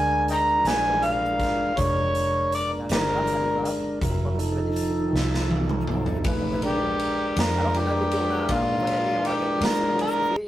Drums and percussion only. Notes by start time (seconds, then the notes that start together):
0.28 closed hi-hat
0.65 snare, closed hi-hat
1.02 closed hi-hat
1.39 kick, snare, closed hi-hat
1.77 kick, closed hi-hat
2.15 closed hi-hat
2.52 closed hi-hat
2.89 snare, closed hi-hat
3.27 closed hi-hat
3.65 closed hi-hat
4.01 kick, closed hi-hat
4.39 closed hi-hat
4.76 closed hi-hat
5.16 snare
5.34 snare
5.51 high tom
5.69 mid tom
5.87 mid tom
6.06 floor tom
6.24 kick, ride
6.62 ride
6.99 ride
7.36 snare, ride
7.74 ride
8.11 ride
8.49 kick, ride
8.87 ride
9.25 ride
9.61 snare, ride
9.99 ride